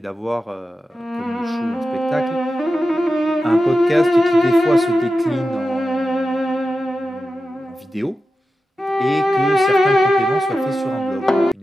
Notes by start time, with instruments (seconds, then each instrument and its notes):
0.95 horsehead fiddle A#3
1.73 horsehead fiddle C4
2.59 horsehead fiddle D#4
2.66 horsehead fiddle F4
2.74 horsehead fiddle D#4
2.81 horsehead fiddle F4
2.89 horsehead fiddle D#4
2.97 horsehead fiddle F4
3.06 horsehead fiddle D#4
3.42 horsehead fiddle F4
5.18 horsehead fiddle C4
8.81 horsehead fiddle G4
10.56 horsehead fiddle C4
11.22 horsehead fiddle G4
11.28 shamisen C3 G3, horsehead fiddle F4